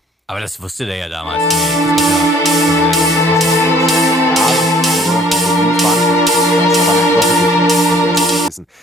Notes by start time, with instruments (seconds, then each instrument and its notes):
1.27 string section E3 D4 A4
1.50 open hi-hat
1.98 open hi-hat
2.46 open hi-hat
2.93 open hi-hat
3.17 string section C4
3.41 open hi-hat
3.89 open hi-hat
4.36 open hi-hat
4.48 open hi-hat
4.84 open hi-hat
5.07 string section F3 D4 A#4
5.31 open hi-hat
5.79 open hi-hat
6.27 open hi-hat
6.74 open hi-hat
7.22 open hi-hat
7.70 open hi-hat
8.17 open hi-hat
8.29 open hi-hat